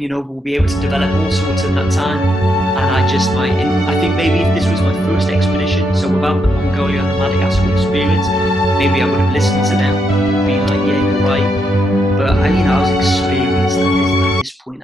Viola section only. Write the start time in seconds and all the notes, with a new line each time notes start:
0.59 C#4 A4
0.95 C#4 A4
1.32 C#4 A4
1.68 C#4 A4
2.05 C#4 A4
2.42 C#4 A4
2.79 C#4 A4
3.15 C#4 A4
3.51 D4 A4
3.88 D4 A4
4.24 D4 A4
4.61 D4 A4
4.98 D4 A4
5.34 D4 A4
5.71 D4 A4
6.08 D4 A4
6.44 C#4 A4
6.80 C#4 A4
7.17 C#4 A4
7.53 C#4 A4
7.90 C#4 A4
8.27 C#4 A4
8.63 C#4 A4
9.00 C#4 A4
9.36 B3 B4
9.73 B3 B4
10.10 B3 B4
10.47 B3 B4
10.83 B3 B4
11.19 B3 B4
11.56 B3 B4
11.92 B3 B4
12.28 C#4 A4
12.66 C#4 A4
13.02 C#4 A4
13.39 C#4 A4
13.75 C#4 A4
14.12 C#4 A4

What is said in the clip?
You know, we'll be able to develop all sorts in that time. And I just might, in, I think maybe if this was my first expedition, so without the Mongolia and the Madagascar experience, maybe I would have listened to them and been like, yeah, you're right. But I, you know, I was experienced at this at this point.